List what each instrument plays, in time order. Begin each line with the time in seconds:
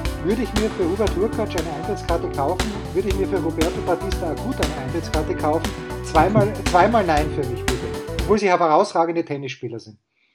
Already playing: analog synth pad C4 D4 F#4, soft synth lead D4
0.05 fingered electric bass F#1, tine electric piano C4 E4 F#4 C5, muted clean electric guitar stroke, kick, closed hi-hat
0.19 muted conga
0.30 fingered electric bass A1, clean electric guitar D4, closed hi-hat
0.45 clean electric guitar C4, closed hi-hat
0.56 tine electric piano C4 E4 F#4 A4, kick, snare, clap, high conga
0.71 muted conga, low conga
0.81 fingered electric bass E1, clean electric guitar C4, open hi-hat, high conga
0.96 clean electric guitar B3, closed hi-hat
1.07 fingered electric bass F#1, clean electric guitar A3, tine electric piano C4 E4 F#4 A4, soft synth lead D4, kick, closed hi-hat, muted conga, low conga
1.21 muted clean electric guitar stroke, closed hi-hat
1.32 fingered electric bass F#1, clean electric guitar C4, closed hi-hat, high conga
1.46 closed hi-hat
1.58 tine electric piano C4 E4 F#4 B4, soft synth lead F#4, kick, snare, clap, muted conga
1.72 closed hi-hat, muted conga, high conga
1.83 fingered electric bass A1, clean electric guitar D4, closed hi-hat, low conga
1.97 closed hi-hat
2.08 fingered electric bass A1, tine electric piano C4 E4 F#4 A4, soft synth lead F#4, kick, closed hi-hat, muted conga
2.23 clean electric guitar C4
2.34 fingered electric bass F#1, muted clean electric guitar stroke, closed hi-hat
2.48 clean electric guitar C4, closed hi-hat
2.60 tine electric piano C4 E4 F#4 A4, muted clean electric guitar stroke, kick, snare, clap, high conga
2.74 fingered electric bass B1, clean electric guitar D4, muted conga, low conga
2.85 fingered electric bass E1, clean electric guitar C4, open hi-hat, high conga
3.00 fingered electric bass F#1, closed hi-hat
3.10 fingered electric bass G1, analog synth pad G3 F#4 B4, clean electric guitar G3, tine electric piano B3 D4 F#4 A4, soft synth lead D4, kick, closed hi-hat
3.24 muted clean electric guitar stroke, closed hi-hat, muted conga
3.36 fingered electric bass G1, clean electric guitar B3, closed hi-hat, high conga
3.50 soft synth lead E4, closed hi-hat
3.61 tine electric piano B3 D4 F#4 A4, soft synth lead F#4, muted clean electric guitar stroke, kick, snare, clap, muted conga
3.75 fingered electric bass F#1, closed hi-hat, high conga
3.87 clean electric guitar D4, closed hi-hat, low conga
4.01 fingered electric bass B1, clean electric guitar E4, closed hi-hat
4.12 fingered electric bass A1, tine electric piano B3 D4 F#4 B4, muted clean electric guitar stroke, kick, closed hi-hat
4.26 closed hi-hat, muted conga
4.37 fingered electric bass B1, clean electric guitar D4, soft synth lead D4, closed hi-hat
4.52 clean electric guitar B3, closed hi-hat
4.63 tine electric piano B3 D4 F#4 B4, muted clean electric guitar stroke, kick, snare, clap, muted conga, high conga
4.77 closed hi-hat, muted conga, low conga
4.88 fingered electric bass F#1, clean electric guitar B3, open hi-hat, high conga
5.03 clean electric guitar A3, closed hi-hat
5.13 fingered electric bass G1, clean electric guitar G3, tine electric piano B3 D4 F#4 A4, soft synth lead D4, kick, closed hi-hat, muted conga
5.27 muted clean electric guitar stroke, muted conga
5.39 fingered electric bass G1, clean electric guitar B3, closed hi-hat, high conga
5.53 soft synth lead E4, closed hi-hat
5.64 tine electric piano B3 D4 F#4 B4, soft synth lead F#4, kick, snare, clap, muted conga
5.78 muted conga, high conga
5.90 fingered electric bass B1, clean electric guitar D4, closed hi-hat, low conga
6.04 closed hi-hat
6.15 fingered electric bass B1, tine electric piano B3 D4 F#4 B4, kick, closed hi-hat, muted conga
6.29 clean electric guitar B3, muted conga
6.40 fingered electric bass G1, soft synth lead D4, muted clean electric guitar stroke, closed hi-hat
6.55 clean electric guitar B3, closed hi-hat
6.66 tine electric piano B3 D4 F#4 A4, muted clean electric guitar stroke, kick, snare, clap, high conga
6.80 fingered electric bass B1, clean electric guitar D4, low conga
6.92 fingered electric bass F#1, clean electric guitar B3, open hi-hat, high conga
7.06 fingered electric bass E1, closed hi-hat
7.17 fingered electric bass F#1, tine electric piano C4 E4 F#4 A4, analog synth pad C4 D4 F#4, clean electric guitar D4, soft synth lead F#4, kick, closed hi-hat, muted conga
7.32 muted clean electric guitar stroke
7.43 fingered electric bass F#1, clean electric guitar C4, closed hi-hat, high conga
7.56 soft synth lead G4, closed hi-hat
7.68 tine electric piano C4 E4 F#4 A4, soft synth lead A4, muted clean electric guitar stroke, kick, snare, clap, muted conga
7.82 fingered electric bass E1, closed hi-hat, high conga
7.94 clean electric guitar D4, closed hi-hat, low conga
8.08 fingered electric bass A1, clean electric guitar E4, soft synth lead B4, closed hi-hat
8.19 fingered electric bass F#1, tine electric piano C4 E4 F#4 B4, soft synth lead A4, muted clean electric guitar stroke, kick, closed hi-hat, muted conga